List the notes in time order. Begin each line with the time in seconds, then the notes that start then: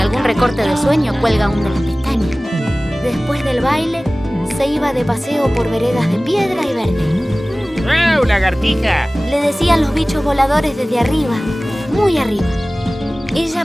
Already playing: G1 G3 D4 G4 B4
0.12 D4, ride
0.35 A1 G3 D4 E4 G4 B4, snare, ride
0.60 D4
0.82 B1 G3 D4 G4 B4, snare, ride
1.06 C4
1.27 C2 C3 E3 G3 C4 E4 C5, kick, ride
1.53 ride
1.74 G3 C4 E4 C5, snare, ride
2.20 G3 C4 E4 C5, snare, ride
2.37 mid tom
2.43 G3 C4 E4 C5 E5
2.52 floor tom
2.65 C2 C3 E3 G3 C4 E4 C5, kick, closed hi-hat
2.92 D5
3.12 B1 G3 C4 E4 C5, snare, closed hi-hat
3.36 G3 C4 E4 C5
3.59 A1 G3 C4 E4 C5, snare, closed hi-hat
3.84 C5
4.04 G1 G3 B3 D4 G4 A4, kick, closed hi-hat
4.50 B3 D4 G4 A4, snare, closed hi-hat
4.98 B3 D4 G4 A4, snare, closed hi-hat
5.21 D4 G4 A4 E5
5.42 A1 A2 E3 A3 C4 E4 A4, kick, closed hi-hat
5.67 D5
5.90 A3 C4 E4 A4, snare, closed hi-hat
6.13 A3 C4 E4 A4 C5
6.37 A3 C4 E4 A4 D5, snare, closed hi-hat
6.59 A3 C4 E4 A4
6.79 A4
6.84 F1 F3 A3 C4 F4 A4 C5, kick, closed hi-hat
7.28 A1 A3 C4 F4 A4, snare, closed hi-hat
7.75 B1 A3 C4 F4 A4, snare, closed hi-hat
8.21 C2 C3 E3 G3 C4 E4 C5, kick, closed hi-hat, crash
8.47 C5
8.67 G3 C4 E4 C5, snare, closed hi-hat
8.93 E5
9.13 G3 C4 E4 C5, snare, closed hi-hat
9.17 E5
9.40 D5
9.61 G1 G3 D4 A4 B4, kick, closed hi-hat
10.07 G3 D4 A4 B4, snare, closed hi-hat
10.31 D4 A4 B4
10.54 G3 D4 A4 B4, snare, closed hi-hat
11.00 A1 A2 E3 A3 C4 E4 C5, kick, closed hi-hat
11.46 A1 A3 C4 E4 C5, snare, closed hi-hat
11.68 A3 C4 E4 C5
11.92 G1 A3 C4 E4 C5 E5, snare, closed hi-hat
12.18 E5
12.37 F1 F3 A3 C4 F4 C5, kick, closed hi-hat
12.41 F5
12.85 A3 C4 F4 C5, snare, closed hi-hat
13.08 C4 F4 C5
13.31 A3 C4 F4 C5, snare, closed hi-hat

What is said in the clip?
algún recorte de sueño cuelga aún de las pestañas. Después del baile, se iba de paseo por veredas de piedra y verde. ¡Wow, lagartija! Le decían los bichos voladores desde arriba, muy arriba. Ella